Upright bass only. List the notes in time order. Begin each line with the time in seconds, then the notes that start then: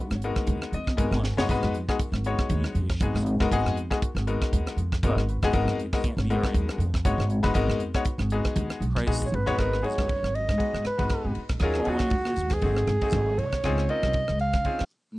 0.11 G#1
0.36 muted upright bass stroke
0.47 D#2
0.72 F2
0.98 G#1
1.11 G#1
1.37 F#1
1.49 G#1
1.63 F2
2.12 G#1
2.39 muted upright bass stroke
2.50 D#2
2.75 F2
3.01 G#1
3.15 G#1
3.41 F#1
3.51 G#1
3.65 F2
4.15 G#1
4.41 muted upright bass stroke
4.53 D#2
4.77 F2
5.03 G#1
5.16 G#1
5.43 F#1
5.54 G#1
5.65 F2
6.17 G#1
6.43 muted upright bass stroke
6.54 D#2
6.78 F2
7.05 G#1
7.18 G#1
7.44 F#1
7.55 G#1
7.68 F2
8.18 G#1
8.45 muted upright bass stroke
8.56 D#2
8.81 B1
9.07 A#1
9.32 G#1
9.59 G#1
9.98 F#1
10.23 G#1
10.49 G#2
10.74 G#2
10.84 muted upright bass stroke
10.99 G#1
11.25 G#1
11.36 muted upright bass stroke
11.49 A#1
11.61 D#2
11.86 D#2
12.11 D#2
12.37 D#2
12.62 G#1
12.87 G#1
13.12 G#1
13.38 C2
13.63 C#2
14.03 C2
14.29 C#2
14.54 C#3
14.80 C#3